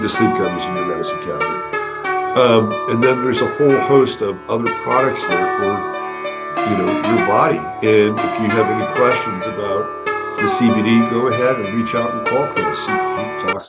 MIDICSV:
0, 0, Header, 1, 3, 480
1, 0, Start_track
1, 0, Tempo, 645856
1, 73, Time_signature, 4, 2, 24, 8
1, 5352, Tempo, 628272
1, 10186, End_track
2, 0, Start_track
2, 0, Title_t, "Sitar"
2, 0, Program_c, 0, 104
2, 105, Note_on_c, 0, 66, 77
2, 323, Note_on_c, 0, 74, 38
2, 545, Note_off_c, 0, 74, 0
2, 561, Note_on_c, 0, 74, 34
2, 785, Note_off_c, 0, 74, 0
2, 786, Note_off_c, 0, 66, 0
2, 802, Note_on_c, 0, 74, 35
2, 1026, Note_off_c, 0, 74, 0
2, 1043, Note_on_c, 0, 69, 85
2, 1267, Note_off_c, 0, 69, 0
2, 1284, Note_on_c, 0, 68, 82
2, 1515, Note_off_c, 0, 68, 0
2, 1518, Note_on_c, 0, 66, 69
2, 1745, Note_off_c, 0, 66, 0
2, 1763, Note_on_c, 0, 74, 32
2, 1988, Note_off_c, 0, 74, 0
2, 2011, Note_on_c, 0, 74, 36
2, 2233, Note_off_c, 0, 74, 0
2, 2246, Note_on_c, 0, 69, 88
2, 2470, Note_off_c, 0, 69, 0
2, 2501, Note_on_c, 0, 68, 77
2, 2740, Note_off_c, 0, 68, 0
2, 2743, Note_on_c, 0, 66, 64
2, 2959, Note_off_c, 0, 66, 0
2, 3462, Note_on_c, 0, 69, 85
2, 3638, Note_off_c, 0, 69, 0
2, 3647, Note_on_c, 0, 69, 62
2, 3692, Note_off_c, 0, 69, 0
2, 3705, Note_on_c, 0, 68, 76
2, 3872, Note_off_c, 0, 68, 0
2, 3881, Note_on_c, 0, 68, 57
2, 3928, Note_off_c, 0, 68, 0
2, 3932, Note_on_c, 0, 74, 36
2, 3945, Note_on_c, 0, 66, 80
2, 4150, Note_off_c, 0, 74, 0
2, 4176, Note_on_c, 0, 74, 39
2, 4391, Note_off_c, 0, 74, 0
2, 4412, Note_on_c, 0, 74, 34
2, 4620, Note_off_c, 0, 66, 0
2, 4628, Note_off_c, 0, 74, 0
2, 4640, Note_on_c, 0, 74, 37
2, 4861, Note_off_c, 0, 74, 0
2, 4880, Note_on_c, 0, 64, 80
2, 5101, Note_off_c, 0, 64, 0
2, 5104, Note_on_c, 0, 62, 67
2, 5225, Note_off_c, 0, 62, 0
2, 5228, Note_on_c, 0, 64, 81
2, 5336, Note_on_c, 0, 66, 91
2, 5352, Note_off_c, 0, 64, 0
2, 5799, Note_off_c, 0, 66, 0
2, 5850, Note_on_c, 0, 74, 35
2, 6070, Note_off_c, 0, 74, 0
2, 6093, Note_on_c, 0, 64, 82
2, 6336, Note_off_c, 0, 64, 0
2, 6338, Note_on_c, 0, 65, 87
2, 6452, Note_off_c, 0, 65, 0
2, 6452, Note_on_c, 0, 66, 87
2, 6578, Note_on_c, 0, 74, 37
2, 6688, Note_off_c, 0, 66, 0
2, 6691, Note_on_c, 0, 68, 83
2, 6796, Note_off_c, 0, 74, 0
2, 6804, Note_off_c, 0, 68, 0
2, 6808, Note_on_c, 0, 69, 102
2, 7041, Note_on_c, 0, 74, 35
2, 7228, Note_off_c, 0, 69, 0
2, 7228, Note_on_c, 0, 68, 102
2, 7268, Note_off_c, 0, 74, 0
2, 7535, Note_off_c, 0, 68, 0
2, 7538, Note_on_c, 0, 68, 84
2, 7757, Note_off_c, 0, 68, 0
2, 7780, Note_on_c, 0, 66, 88
2, 8014, Note_on_c, 0, 74, 41
2, 8234, Note_off_c, 0, 74, 0
2, 8252, Note_on_c, 0, 74, 39
2, 8462, Note_off_c, 0, 66, 0
2, 8473, Note_off_c, 0, 74, 0
2, 8492, Note_on_c, 0, 74, 42
2, 8712, Note_off_c, 0, 74, 0
2, 8741, Note_on_c, 0, 74, 37
2, 8955, Note_off_c, 0, 74, 0
2, 8978, Note_on_c, 0, 74, 36
2, 9193, Note_off_c, 0, 74, 0
2, 9216, Note_on_c, 0, 69, 101
2, 9445, Note_off_c, 0, 69, 0
2, 9448, Note_on_c, 0, 68, 96
2, 9684, Note_off_c, 0, 68, 0
2, 9687, Note_on_c, 0, 66, 81
2, 9903, Note_off_c, 0, 66, 0
2, 9911, Note_on_c, 0, 74, 39
2, 10133, Note_off_c, 0, 74, 0
2, 10148, Note_on_c, 0, 69, 94
2, 10186, Note_off_c, 0, 69, 0
2, 10186, End_track
3, 0, Start_track
3, 0, Title_t, "Tanpura"
3, 0, Program_c, 1, 104
3, 0, Note_on_c, 1, 38, 55
3, 0, Note_on_c, 1, 45, 56
3, 0, Note_on_c, 1, 50, 56
3, 299, Note_off_c, 1, 50, 0
3, 299, Note_on_c, 1, 50, 56
3, 756, Note_off_c, 1, 50, 0
3, 756, Note_on_c, 1, 50, 57
3, 1207, Note_off_c, 1, 38, 0
3, 1210, Note_on_c, 1, 38, 53
3, 1669, Note_off_c, 1, 45, 0
3, 1672, Note_on_c, 1, 45, 54
3, 2124, Note_off_c, 1, 50, 0
3, 2124, Note_on_c, 1, 50, 53
3, 2580, Note_off_c, 1, 50, 0
3, 2580, Note_on_c, 1, 50, 56
3, 3019, Note_off_c, 1, 38, 0
3, 3022, Note_on_c, 1, 38, 56
3, 3464, Note_off_c, 1, 45, 0
3, 3467, Note_on_c, 1, 45, 53
3, 3934, Note_off_c, 1, 45, 0
3, 3934, Note_on_c, 1, 45, 60
3, 4381, Note_off_c, 1, 50, 0
3, 4381, Note_on_c, 1, 50, 58
3, 4827, Note_off_c, 1, 50, 0
3, 4827, Note_on_c, 1, 50, 53
3, 5267, Note_off_c, 1, 38, 0
3, 5270, Note_on_c, 1, 38, 54
3, 5720, Note_off_c, 1, 45, 0
3, 5720, Note_on_c, 1, 45, 58
3, 6178, Note_off_c, 1, 50, 0
3, 6178, Note_on_c, 1, 50, 55
3, 6631, Note_off_c, 1, 50, 0
3, 6631, Note_on_c, 1, 50, 62
3, 7084, Note_off_c, 1, 38, 0
3, 7087, Note_on_c, 1, 38, 58
3, 7539, Note_off_c, 1, 45, 0
3, 7542, Note_on_c, 1, 45, 57
3, 7981, Note_off_c, 1, 50, 0
3, 7981, Note_on_c, 1, 50, 60
3, 8441, Note_off_c, 1, 50, 0
3, 8441, Note_on_c, 1, 50, 59
3, 8882, Note_off_c, 1, 38, 0
3, 8885, Note_on_c, 1, 38, 63
3, 9319, Note_off_c, 1, 45, 0
3, 9322, Note_on_c, 1, 45, 58
3, 9785, Note_off_c, 1, 50, 0
3, 9785, Note_on_c, 1, 50, 58
3, 10186, Note_off_c, 1, 38, 0
3, 10186, Note_off_c, 1, 45, 0
3, 10186, Note_off_c, 1, 50, 0
3, 10186, End_track
0, 0, End_of_file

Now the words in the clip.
the sleep gummies in your medicine cabinet. Um, and then there's a whole host of other products there for you know your body. And if you have any questions about the CBD, go ahead and reach out and call Chris. He, he talks